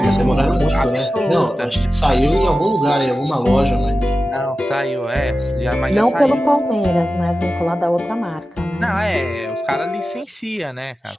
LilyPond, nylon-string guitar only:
\new Staff \with { instrumentName = "Nylon-string guitar" } { \time 3/4 \key f \major \tempo 4 = 106 g4 <g' bes' d''>4 <g' bes' d''>4 | f4 <f' a' c''>4 <f' a' c''>4 | g4 <f' g' b'>4 <f' g' b'>4 | c4 <c' e' a'>4 <c' e' a'>4 |
f4 <d' f' a'>4 <d' f' a'>4 | f4 <f' g' a'>4 <f' g' a'>4 | }